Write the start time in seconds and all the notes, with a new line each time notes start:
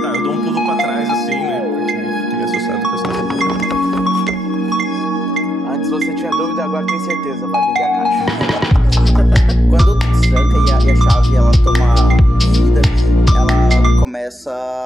Already playing: G#3 A#3 D4 F4 A#4 G#5 D6
0.14 claves
0.57 G#5
0.65 G#5
0.79 F5, claves
0.88 F5
1.09 G#5
1.32 claves
1.75 F#3
1.88 claves
2.47 C#4
2.54 claves
2.85 C#6
3.18 D#4
3.41 C#6, claves
3.62 claves
4.06 C#6
4.15 C#6
4.28 claves
4.72 C#6
4.80 claves
5.36 claves
6.01 claves
6.32 C#6
6.88 C#6, claves
7.10 claves
7.54 G#5
7.62 G#5
7.76 F#5, claves
7.83 F#5, swell
8.05 G#5
8.28 cross-stick
8.41 cross-stick
8.49 cross-stick
8.62 cross-stick
8.71 A#1 G#3, kick
8.93 cabasa, shaker
9.06 shaker
9.16 A#3
9.36 finger snap, kick, cabasa, shaker
9.49 shaker
9.56 D4 F4
9.79 D6, kick, cabasa, shaker
10.01 finger snap, shaker
10.23 cabasa, claves, shaker
10.31 A#4
10.36 D6, claves
10.67 cabasa, shaker
10.80 shaker
10.88 claves
11.01 D6
11.10 D6, kick, cabasa, shaker
11.23 shaker
11.53 kick, cabasa, shaker
11.67 D6
11.75 finger snap, shaker
11.97 cabasa, shaker
12.10 claves
12.19 kick
12.41 cabasa, shaker
12.54 shaker
12.84 finger snap, kick, cabasa, shaker
12.97 shaker
13.27 D6, kick, cabasa, shaker
13.49 finger snap, shaker
13.71 cabasa, claves, shaker
13.84 D6, claves